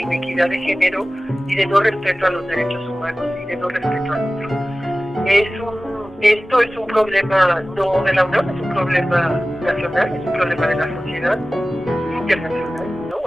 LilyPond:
<<
  \new Staff \with { instrumentName = "Upright piano" } { \time 4/4 \key fis \minor \tempo 4 = 92 << { gis''2. r8 cis''8 | d''4 d''4 fis''8 e''8 eis''8 eis''8 | fis''2. a'4 | cis''4 eis''8 fis''8 e''8 d''8 fis''8 e''8 |
d''4. cis''8 b'4 b'4 | } \\ { bis'2. r4 | b'2 a'4 gis'4 | a'2. r4 | gis'2 a'2 |
fis'2 gis'2 | } >> }
  \new Staff \with { instrumentName = "Upright piano" } { \clef bass \time 4/4 \key fis \minor bis,8 bis8 dis'8 bis8 cis8 eis'8 gis'8 eis'8 | b,8 b8 d'8 b8 cis8 a8 cis8 eis'8 | fis,8 a8 cis'8 a8 cis'8 a8 cis8 a8 | cis,16 cis16 eis16 cis16 gis16 cis16 eis16 cis16 d,16 d16 fis16 d16 a16 d16 fis16 d16 |
d,16 d16 fis16 d16 b16 d16 fis16 d16 e,16 e16 gis16 e16 b16 e16 gis16 e16 | }
>>